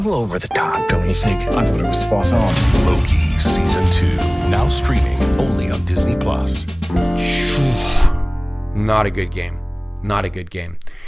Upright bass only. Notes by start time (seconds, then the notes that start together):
0.90 F1
1.63 A1
2.23 F2
2.37 A#1
3.10 D#2
3.58 F2
3.71 E2
3.83 F2
4.21 E2
4.57 C2
5.33 F2
5.98 E2
6.12 C2
6.52 E2
6.96 F1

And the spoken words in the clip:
A little over the top, don't you think? I thought it was spot on. Loki season two, now streaming only on Disney Plus. Not a good game. Not a good game.